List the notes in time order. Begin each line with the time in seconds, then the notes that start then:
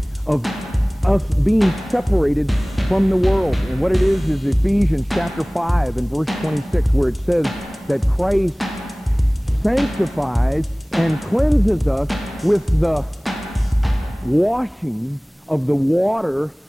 0.03 closed hi-hat
0.15 closed hi-hat
0.32 closed hi-hat
0.44 snare, clap, closed hi-hat
0.61 closed hi-hat
0.74 kick, closed hi-hat
0.90 closed hi-hat
1.03 kick, closed hi-hat
1.20 closed hi-hat
1.32 kick, closed hi-hat
1.49 closed hi-hat
1.61 snare, clap, closed hi-hat
1.78 closed hi-hat
1.90 closed hi-hat
2.07 kick, closed hi-hat
2.49 kick, snare, crash
2.78 kick, snare
3.23 kick, snare
3.52 kick, snare
3.94 kick, snare, crash
4.52 kick, closed hi-hat
4.69 closed hi-hat
4.81 kick, closed hi-hat
4.98 closed hi-hat
5.11 snare, clap, closed hi-hat
5.27 closed hi-hat
5.40 closed hi-hat
5.56 closed hi-hat
5.69 kick, closed hi-hat
5.86 closed hi-hat
5.98 closed hi-hat
6.15 closed hi-hat
6.28 snare, clap, closed hi-hat
6.44 closed hi-hat
6.57 closed hi-hat
6.73 kick, closed hi-hat
6.86 kick, closed hi-hat
7.03 closed hi-hat
7.15 closed hi-hat
7.32 closed hi-hat
7.44 snare, clap, closed hi-hat
7.61 closed hi-hat
7.74 closed hi-hat
7.90 closed hi-hat
8.02 kick, closed hi-hat
8.19 closed hi-hat
8.31 closed hi-hat
8.48 closed hi-hat
8.61 snare, clap, closed hi-hat
8.77 closed hi-hat
8.90 closed hi-hat
9.06 kick, closed hi-hat
9.19 kick, closed hi-hat
9.36 closed hi-hat
9.48 kick, closed hi-hat
9.65 closed hi-hat
9.77 snare, clap, closed hi-hat
9.94 closed hi-hat
10.07 closed hi-hat
10.22 closed hi-hat
10.35 kick, closed hi-hat
10.52 closed hi-hat
10.64 closed hi-hat
10.81 closed hi-hat
10.93 snare, clap, closed hi-hat
11.10 closed hi-hat
11.22 closed hi-hat
11.39 kick, closed hi-hat
11.52 kick, closed hi-hat
11.68 closed hi-hat
11.80 kick, closed hi-hat
11.97 closed hi-hat
12.10 snare, clap, closed hi-hat
12.26 closed hi-hat
12.39 open hi-hat
12.55 closed hi-hat
12.68 kick, closed hi-hat
12.84 closed hi-hat
12.96 closed hi-hat
13.13 closed hi-hat
13.26 snare, clap, closed hi-hat
13.43 closed hi-hat
13.55 kick, open hi-hat
13.72 kick, closed hi-hat
13.84 kick, snare, clap